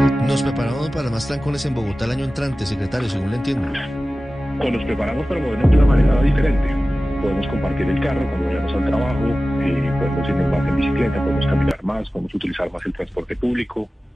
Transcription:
0.00 0.10 C#2 medium
0.00 0.11 C#3 medium
0.00 11.71 C#3 medium
0.00 11.71 G#3 medium
0.00 11.71 C#4 medium
0.12 11.71 C#2 medium
0.12 11.71 C#3 medium
5.64 impact medium

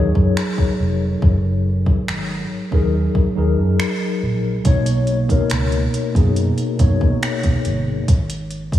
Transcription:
0.00 0.11 D#2 medium
0.00 2.71 F#3 medium
0.00 2.72 D#4 medium
0.00 2.73 G#4 medium
0.00 4.66 A4 medium
0.00 2.74 A#4 medium
0.00 4.67 C#5 medium
0.15 0.32 F#2 medium
0.15 kick medium
0.37 finger snap loud
0.58 kick medium
0.80 1.14 F1 medium
1.22 1.90 F#1 loud
1.22 kick loud
1.86 kick medium
2.08 2.42 G#1 medium
2.08 finger snap loud
2.71 3.06 D#2 medium
2.71 3.30 F#3 medium
2.71 3.30 D#4 medium
2.71 3.31 G#4 medium
2.71 3.31 A#4 loud
2.71 kick medium
3.15 kick medium
3.35 3.54 D#2 medium
3.35 4.52 F#3 medium
3.35 4.53 D#4 medium
3.35 4.53 G#4 medium
3.35 4.54 A#4 medium
3.59 3.75 F#2 medium
3.80 finger snap loud
4.23 4.57 A#1 medium
4.64 5.33 B1 loud
4.64 5.23 B2 loud
4.64 5.23 A#3 medium
4.64 5.24 D#4 medium
4.64 5.24 C#5 loud
4.64 kick loud
4.64 closed hi-hat medium
4.86 closed hi-hat medium
5.07 closed hi-hat medium
5.28 6.06 B2 medium
5.28 6.07 A#3 medium
5.28 6.07 D#4 medium
5.28 6.08 A#4 loud
5.28 kick medium
5.28 closed hi-hat soft
5.50 5.85 C#2 medium
5.50 finger snap loud
5.50 closed hi-hat medium
5.72 closed hi-hat soft
5.94 closed hi-hat medium
6.14 6.49 F#2 medium
6.14 6.73 B2 medium
6.14 6.73 A#3 medium
6.14 6.74 D#4 medium
6.14 6.74 G#4 medium
6.14 kick medium
6.14 closed hi-hat soft
6.36 closed hi-hat medium
6.58 closed hi-hat soft
6.78 6.97 F#2 medium
6.78 8.07 B2 medium
6.78 8.08 A#3 medium
6.78 8.08 D#4 medium
6.78 8.09 C#5 medium
6.78 kick medium
6.78 closed hi-hat medium
7.01 7.18 B2 medium
7.01 kick medium
7.23 finger snap loud
7.23 closed hi-hat medium
7.43 kick medium
7.43 closed hi-hat soft
7.65 7.99 G1 medium
7.65 closed hi-hat medium
8.08 8.76 G#1 loud
8.08 kick loud
8.08 closed hi-hat medium
8.30 closed hi-hat medium
8.51 closed hi-hat medium
8.72 kick medium
8.72 closed hi-hat soft

